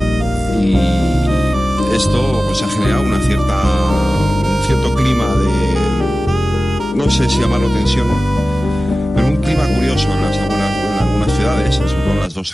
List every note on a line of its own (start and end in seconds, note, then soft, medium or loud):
0.00 0.70 A#1 medium
0.00 0.74 C3 medium
0.00 0.21 G3 medium
0.00 0.21 A#3 medium
0.00 0.21 D#4 medium
0.00 0.48 F4 medium
0.00 0.75 G4 loud
0.00 0.22 A#4 loud
0.00 0.24 D#5 loud
0.21 0.43 G3 medium
0.21 0.43 A#3 medium
0.21 0.43 D#4 medium
0.21 0.43 A#4 medium
0.21 0.61 F5 medium
0.47 0.69 G3 medium
0.47 0.69 A#3 medium
0.47 0.69 D#4 medium
0.47 0.70 F4 medium
0.73 1.10 C2 loud
0.73 1.49 C3 medium
0.73 0.95 G3 medium
0.73 0.95 D4 medium
0.73 0.96 D#4 medium
0.73 0.96 C5 loud
0.73 1.30 F5 medium
1.00 1.22 G3 medium
1.00 1.22 D4 medium
1.00 1.22 D#4 medium
1.00 1.22 F4 medium
1.13 2.01 C2 medium
1.26 1.48 G3 medium
1.26 1.48 D4 medium
1.26 1.49 D#4 medium
1.26 1.49 C5 medium
1.26 1.55 D#5 loud
1.53 1.74 G3 medium
1.53 1.75 D4 medium
1.53 1.75 D#4 medium
1.53 1.75 C5 medium
1.53 1.82 D5 loud
1.79 2.01 G3 loud
1.79 2.01 D4 medium
1.79 2.01 D#4 medium
1.79 2.01 C5 loud
1.79 2.32 C5 loud
2.05 2.54 G1 medium
2.05 2.27 G3 medium
2.05 2.27 D4 medium
2.05 2.27 D#4 medium
2.05 2.27 C5 medium
2.31 2.53 G3 medium
2.31 2.53 D4 medium
2.31 2.54 D#4 medium
2.31 2.54 C5 medium
2.31 2.87 C5 medium
2.58 2.80 G3 medium
2.58 2.80 D4 medium
2.58 2.80 D#4 medium
2.58 2.80 C5 medium
2.83 3.21 C2 loud
2.83 3.59 C3 medium
2.83 3.06 G3 medium
2.83 3.06 D4 medium
2.83 3.06 D#4 medium
2.83 3.06 F4 loud
2.83 3.40 D#5 medium
3.10 3.32 G3 medium
3.10 3.32 D4 medium
3.10 3.33 D#4 medium
3.10 3.33 F4 medium
3.24 3.60 C2 medium
3.37 3.59 G3 medium
3.37 3.59 D4 medium
3.37 3.59 D#4 medium
3.37 3.59 D5 medium
3.37 3.66 D5 medium
3.63 4.12 C2 medium
3.63 3.85 G3 medium
3.63 3.85 D4 medium
3.63 3.85 D#4 medium
3.63 3.85 C5 medium
3.63 3.92 C5 loud
3.89 4.11 G3 medium
3.89 4.11 D4 medium
3.89 4.12 D#4 medium
3.89 4.42 A#4 loud
3.89 4.12 C5 loud
4.16 4.65 G1 medium
4.16 4.38 G3 medium
4.16 4.38 D4 medium
4.16 4.38 D#4 medium
4.16 4.38 C5 medium
4.42 4.64 G3 medium
4.42 4.64 D4 medium
4.42 4.64 D#4 medium
4.42 4.92 A#4 loud
4.42 4.65 C5 medium
4.68 5.30 C2 loud
4.68 5.44 C3 medium
4.68 5.12 G#3 medium
4.68 5.12 D4 medium
4.68 5.13 F4 medium
4.68 5.13 A#4 medium
4.95 5.50 D5 loud
5.21 5.43 G#3 medium
5.21 5.43 D4 medium
5.21 5.43 F4 medium
5.21 5.43 A#4 medium
5.35 6.23 C2 loud
5.46 5.69 G#3 medium
5.46 5.69 D4 medium
5.46 5.69 F4 medium
5.46 5.69 A#4 medium
5.46 5.74 A#4 medium
5.73 5.95 G#3 medium
5.73 5.95 D4 medium
5.73 5.96 F4 medium
5.73 6.03 G#4 medium
5.73 5.96 A#4 medium
5.99 6.22 G#3 medium
5.99 6.22 D4 medium
5.99 6.22 F4 medium
5.99 6.22 G4 loud
5.99 6.27 G4 medium
6.25 6.76 F1 loud
6.25 6.48 G#3 medium
6.25 6.48 D4 medium
6.25 6.48 F4 medium
6.25 6.48 G4 medium
6.25 6.76 G#4 medium
6.52 6.74 G#3 medium
6.52 6.74 D4 medium
6.52 6.75 F4 medium
6.52 6.75 A#4 medium
6.78 7.00 G#3 medium
6.78 7.00 D4 medium
6.78 7.01 F4 medium
6.78 7.01 G4 medium
6.78 6.91 A#4 medium
7.04 7.42 C2 loud
7.04 7.80 C3 medium
7.04 7.27 G3 medium
7.04 7.27 A#3 medium
7.04 7.27 D#4 medium
7.04 7.27 A#4 loud
7.04 7.31 A#4 medium
7.31 7.53 G3 medium
7.31 7.53 A#3 medium
7.31 7.54 D#4 medium
7.31 7.54 F4 medium
7.31 7.71 C5 medium
7.45 7.82 C2 medium
7.56 7.79 G3 medium
7.56 7.79 A#3 medium
7.56 7.80 D#4 medium
7.56 7.80 A#4 medium
7.71 7.86 A#4 medium
7.83 8.09 C2 medium
7.83 8.06 G3 medium
7.83 8.06 A#3 medium
7.83 8.06 D#4 medium
7.83 8.06 A#4 medium
7.83 8.90 B4 medium
8.09 8.35 G1 loud
8.09 8.85 G2 medium
8.09 8.32 G3 medium
8.09 8.32 B3 medium
8.09 8.32 D4 medium
8.09 8.32 B4 loud
8.35 9.12 D2 medium
8.35 8.58 G3 medium
8.35 8.58 B3 medium
8.35 8.58 D4 medium
8.35 8.59 D5 medium
8.62 8.84 G3 medium
8.62 8.85 B3 medium
8.62 8.85 D4 medium
8.62 8.85 G4 medium
8.88 9.11 G3 medium
8.88 9.11 B3 medium
8.88 9.11 D4 medium
8.88 9.12 D5 medium
9.14 9.53 C2 medium
9.14 9.91 C3 medium
9.14 9.37 G3 medium
9.14 9.37 D4 medium
9.14 9.38 D#4 medium
9.14 9.28 G4 medium
9.14 9.38 C5 loud
9.41 9.64 G3 medium
9.41 9.64 D4 medium
9.41 9.64 D#4 medium
9.41 9.98 F4 medium
9.41 9.64 C5 medium
9.56 9.92 C2 medium
9.68 9.90 G3 medium
9.68 9.90 D4 medium
9.68 9.91 D#4 medium
9.68 9.91 A#4 medium
9.94 10.96 G1 medium
9.94 10.16 G3 medium
9.94 10.17 D4 medium
9.94 10.17 D#4 medium
9.94 10.48 G4 loud
9.94 10.17 A#4 medium
10.20 10.43 G3 medium
10.20 10.43 D4 medium
10.20 10.43 D#4 medium
10.20 10.43 C5 loud
10.47 10.69 G3 medium
10.47 10.70 D4 medium
10.47 10.70 D#4 medium
10.47 11.03 G4 loud
10.73 10.96 G3 medium
10.73 10.96 D4 medium
10.73 10.96 D#4 medium
10.73 10.96 C5 medium
10.99 11.25 A#1 medium
10.99 11.22 G3 medium
10.99 11.22 D4 medium
10.99 11.22 D#4 medium
10.99 11.27 G#4 loud
11.26 11.63 C2 loud
11.26 12.02 C3 medium
11.26 11.48 G3 medium
11.26 11.48 D4 medium
11.26 11.49 D#4 medium
11.26 11.76 G4 medium
11.26 11.49 A#4 loud
11.52 11.75 G3 medium
11.52 11.75 D4 medium
11.52 11.75 D#4 medium
11.52 11.75 C5 medium
11.66 12.03 C2 loud
11.79 12.01 G3 medium
11.79 12.01 D4 medium
11.79 12.01 D#4 medium
11.79 12.27 D#4 medium
11.79 12.02 A#4 medium
12.05 12.27 G1 medium
12.05 12.27 G3 medium
12.05 12.27 D4 medium
12.05 12.27 D#4 medium
12.05 12.27 C5 medium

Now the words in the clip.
Y esto pues ha generado una cierta un cierto clima de no sé si llamarlo tensión pero un clima curioso en, las, algunas, en algunas ciudades, sobre todo en las dos